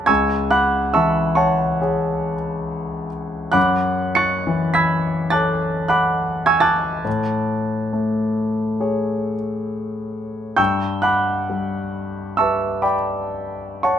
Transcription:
Already playing: G#4 C#5 G#5 A5 B5 C#6 D6 E6 F#6 G#6 A6 B6
0.06 C#2 G#5 C#6 E6 G#6
0.51 F#5 B5 D6 F#6
0.94 E3 E5 A5 C#6 E6
1.35 C#5 F#5 A5 C#6
1.81 G#4 C#5
3.52 F#2 F#5 B5 D6 F#6
4.15 C#6 F#6 A6 C#7
4.47 E3
4.74 B5 E6 G#6 B6
5.30 A4 C#5 A5 D6 F#6 A6
5.88 F#5 B5 D6 F#6
6.46 G#5 C#6 E6 G#6
6.60 A5 D6 F#6 A6
7.05 A2
7.93 A3
8.80 G#4 C#5
10.56 G2 G5 C#6 E6 G6
11.02 F#5 B5 D6 F#6
11.50 G3
12.37 G4 B4 E5 A5 C#6 E6
12.82 D5 G5 B5 D6
13.83 C#5 F#5 A5 C#6

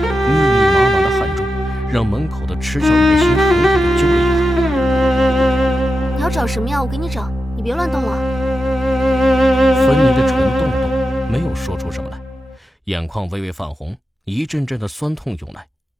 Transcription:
Already playing: C2
0.03 A#4
0.11 G4
1.47 C2
2.82 D#4
3.21 F4
3.38 G4
3.50 F4
3.64 G4
3.76 F4
4.57 C4
7.76 C2 C4

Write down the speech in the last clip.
密密麻麻的汗珠让门口的池小雨的心狠狠的揪了一把。你要找什么呀？我给你找，你别乱动了。芬妮的唇动了动，没有说出什么来，眼眶微微泛红，一阵阵的酸痛涌来，